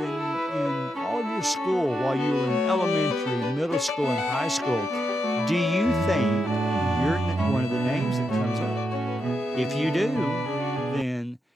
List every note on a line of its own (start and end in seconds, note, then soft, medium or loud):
0.05 0.95 E4 medium
0.05 0.20 G#4 medium
0.20 0.35 A4 medium
0.35 0.50 B4 medium
0.51 0.67 C#5 medium
0.66 0.95 B4 medium
0.96 1.02 C#4 medium
0.96 1.86 A4 medium
1.11 1.25 D4 medium
1.26 1.41 E4 medium
1.42 1.56 D4 medium
1.56 1.73 C#4 medium
1.72 1.87 B3 medium
1.88 2.18 D4 medium
1.88 2.78 F#4 medium
2.18 2.51 B3 medium
2.18 2.33 A4 medium
2.34 2.49 B4 medium
2.49 2.79 A3 medium
2.49 2.79 C#5 medium
2.79 3.12 G3 medium
2.79 3.69 G4 medium
2.79 3.13 D5 medium
3.10 3.40 B3 medium
3.10 3.26 B4 medium
3.26 3.32 A4 medium
3.41 3.49 D4 medium
3.41 3.50 B4 medium
3.70 3.79 C#4 medium
3.70 4.60 A4 medium
3.70 3.78 C#5 medium
3.88 3.94 D5 medium
4.02 4.31 B3 medium
4.02 4.19 E5 medium
4.18 4.34 F#5 medium
4.32 4.64 C#4 medium
4.32 4.62 E5 medium
4.62 4.92 D4 medium
4.62 4.77 F#4 medium
4.62 5.53 D5 medium
4.78 4.84 G4 medium
4.92 5.25 B3 medium
4.92 4.99 A4 medium
5.08 5.14 G4 medium
5.23 5.56 A3 medium
5.23 5.40 F#4 medium
5.39 5.53 E4 medium
5.53 5.86 C#4 medium
5.53 6.48 E4 medium
5.53 6.45 C#5 medium
5.84 6.02 E2 medium
5.84 6.16 A4 medium
6.00 6.15 F#2 medium
6.15 6.46 G#2 medium
6.15 6.47 G#4 medium
6.46 6.79 A2 medium
6.46 7.38 D4 medium
6.46 7.37 F#4 medium
6.46 7.37 D5 medium
6.77 6.94 F#2 medium
6.92 7.10 E2 medium
7.08 7.40 F#2 medium
7.38 7.56 G#2 medium
7.38 7.46 C#4 medium
7.38 7.46 E4 medium
7.38 8.29 E5 medium
7.55 7.69 A2 medium
7.68 7.87 B2 medium
7.68 7.99 B3 medium
7.68 8.02 D4 medium
7.85 8.02 C#3 medium
8.00 8.31 B2 medium
8.00 8.08 G#3 medium
8.00 8.30 E4 medium
8.30 9.22 A2 medium
8.30 8.38 A3 medium
8.30 9.21 F#4 medium
8.30 8.46 C#5 medium
8.46 8.63 D5 medium
8.61 8.69 B3 medium
8.61 8.76 E5 medium
8.77 8.83 D5 medium
8.91 9.22 C#4 medium
8.91 8.98 C#5 medium
9.08 9.22 B4 medium
9.22 9.32 B2 medium
9.22 10.12 B3 medium
9.22 9.56 G#4 medium
9.22 10.17 E5 medium
9.54 9.86 C#3 medium
9.54 9.69 F#4 medium
9.70 9.84 G#4 medium
9.85 10.17 D3 medium
9.85 9.93 A4 medium
10.15 10.47 B2 medium
10.15 11.02 D4 medium
10.15 10.47 B4 medium
10.15 11.02 D5 medium
10.46 10.78 C#3 medium
10.46 10.59 G#4 medium
10.60 10.78 F#4 medium
10.76 11.02 B2 medium
10.76 11.02 G#4 medium